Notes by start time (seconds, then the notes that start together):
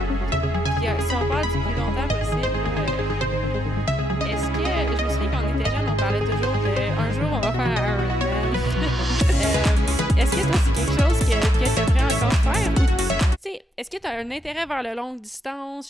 Already playing: F#1 F#3 C#4 G#4 A4 E5
0.10 C#4
0.21 F#4
0.32 E1 C#3 E4 E5
0.43 C#3 G#4
0.54 F#3 G#4
0.65 C#3 G#5
0.76 C#3 G#4
0.88 C#3 G#4
0.99 C#3 G#4
1.10 C#4 B5
1.21 C#3 G#4
1.32 C#3 G#4
1.43 G#3 B5
1.54 C#3
1.65 G#3
1.77 C#3
1.88 G#3
1.99 C#4
2.10 G#1 G#2 C4 D#4 D#5
2.21 G#2 G#4
2.32 D#3 G#4
2.43 G#2 C5
2.54 G#2 G#4
2.65 D#2 G#4
2.77 D#3 G#4
2.88 C3 C5
2.99 G#2 G#4
3.10 G#2 G#4
3.21 C3 C5
3.32 D#3
3.43 D#3
3.54 G#3
3.65 D#3
3.77 G#3
3.88 C#2 C#3 C#4 E4 E5
3.99 C#3 G#4
4.10 F#3 G#4
4.21 C#3 D#5
4.32 C#3 G#4
4.43 C#3 G#4
4.54 C#3 G#4
4.65 C#4 D#5
4.76 C#3 G#4
4.88 C#3 G#4
4.99 G#3 D#5
5.10 C#3
5.21 G#3
5.32 C#3
5.43 G#3
5.54 C#4
5.65 G#1 G#2 C4 D#4 G#4 D#5
5.76 G#2 G#4
5.88 D#3 G#4
5.99 G#2 C5
6.10 G#2 G#4
6.21 D#2 G#4
6.32 D#3 G#4
6.43 C3 C5
6.54 G#2 G#4
6.65 G#2 G#4
6.76 C3 C5
6.88 D#3
6.99 D#3
7.10 G#3
7.21 D#3
7.32 G#3
7.43 B1 B2 B3 E4 F#4 E5
7.54 B2 F#4
7.65 E3 F#4
7.76 B2 D#5
7.87 B2 F#4
7.99 B2 F#4
8.10 B2 F#4
8.21 B3 C#5
8.32 B2 F#4, reverse cymbal
8.43 B2 F#4
8.54 F#3 B4
8.65 B2
8.77 F#3
8.88 B2
8.99 F#3
9.10 B3
9.21 C#3 C#4 E4 G#4 C#5, kick, closed hi-hat, crash, sub drop
9.32 C#2 C#3 C#4, closed hi-hat
9.43 C#2 G#3 C#4, open hi-hat
9.54 C#2 C#3 G#4 B4, closed hi-hat
9.65 C#3 C#4, kick, clap, closed hi-hat
9.76 C#2 G#2 C#4, closed hi-hat
9.88 C#2 G#3 C#4, open hi-hat
9.99 C#2 E3 G#4 B4, closed hi-hat
10.10 C#3 C#4, kick, closed hi-hat
10.21 C#2 C#3 C#4, closed hi-hat
10.32 C#2 F#3 G#4 B4, open hi-hat
10.43 C#2 G#3, closed hi-hat
10.54 G#3, kick, clap, closed hi-hat
10.65 G#1 C#4, closed hi-hat
10.76 C#2 G#3, open hi-hat
10.88 C#2 C#4, closed hi-hat
10.99 A2 A3 C#5 E5, kick, closed hi-hat
11.10 A1 A2 A4, closed hi-hat
11.21 A1 D#3 A4, kick, open hi-hat
11.32 A1 A2 C#5 E5, closed hi-hat
11.43 A4, kick, clap, closed hi-hat
11.54 A1 A2 A4, closed hi-hat
11.65 A1 A2 A4, open hi-hat
11.77 A1 A3 C#5 E5, closed hi-hat
11.88 A2 A4, kick, closed hi-hat
11.99 A1 A2 A4, closed hi-hat
12.10 A1 E3 C#5 E5, open hi-hat
12.21 A1 A2, closed hi-hat
12.32 E3, kick, clap, closed hi-hat
12.43 A2, closed hi-hat
12.54 A1 E3, open hi-hat
12.65 A1 A3, closed hi-hat
12.76 F#3 G#4 A4 F#5, kick, closed hi-hat
12.88 F#1 F#3 F#4, closed hi-hat
12.99 F#1 C#4 F#4, open hi-hat
13.10 F#1 F#3 C#5 E5, closed hi-hat
13.21 F#3 F#4, kick, clap, closed hi-hat
13.32 F#1 C#3 F#4, closed hi-hat